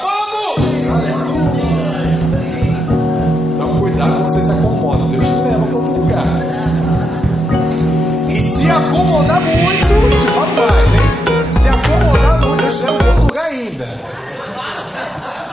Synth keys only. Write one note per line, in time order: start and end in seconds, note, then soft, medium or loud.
0.57 2.85 D#3 medium
0.57 2.86 B3 medium
0.57 2.87 C#4 medium
0.62 2.88 F#4 medium
2.88 4.02 D#3 medium
2.88 4.03 A#3 medium
2.88 4.04 C#4 medium
2.93 4.05 F#4 medium
4.03 5.18 D#3 medium
4.03 5.18 A#3 medium
4.03 5.19 C#4 medium
4.08 5.20 F#4 medium
5.19 7.47 D#3 medium
5.19 7.48 B3 medium
5.19 7.48 C#4 medium
5.24 7.49 F#4 medium
7.49 8.63 D#3 medium
7.49 8.64 A#3 medium
7.49 8.65 C#4 medium
7.54 8.66 F#4 medium
8.65 9.79 D#3 medium
8.65 9.80 A#3 medium
8.65 9.81 C#4 medium
8.70 9.82 F#4 medium
9.80 11.79 F3 medium
9.80 11.80 B3 medium
9.80 11.81 C#4 medium
9.85 11.82 G#4 medium
11.82 13.30 F3 medium
11.82 13.30 A#3 medium
11.82 13.30 C#4 medium
11.87 13.30 G#4 medium